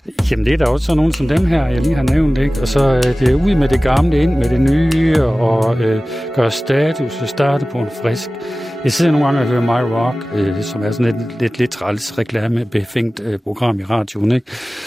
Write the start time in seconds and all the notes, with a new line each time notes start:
0.19 A1 A3 E4 G#4 B4 C#5, kick, closed hi-hat
0.66 closed hi-hat
0.90 closed hi-hat
1.13 finger snap, closed hi-hat
1.37 A1, kick, closed hi-hat
1.84 closed hi-hat
2.08 E1 E3 C#5 F#5, kick, closed hi-hat
2.55 closed hi-hat
2.78 closed hi-hat
3.02 finger snap, closed hi-hat
3.26 E1, kick, closed hi-hat
3.73 E1, kick, closed hi-hat
3.97 B1 B3 F#4 A4 E5, kick, closed hi-hat
4.44 closed hi-hat
4.67 closed hi-hat
4.91 finger snap, closed hi-hat
5.15 B2, kick, closed hi-hat
5.62 closed hi-hat
5.86 F#3 F#4 G#4
7.75 E3 C#4 F#4 G#4 E5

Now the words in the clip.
Jamen det er der også sådan nogen som dem her, jeg lige har nævnt, ikke? Og så øh, det er ud med det gamle, ind med det nye, og øh, gøre status og starte på en frisk. Jeg sidder nogle gange og hører My Rock, øh, som er sådan et lidt, lidt træls reklame, befængt øh, program i radioen, ikke?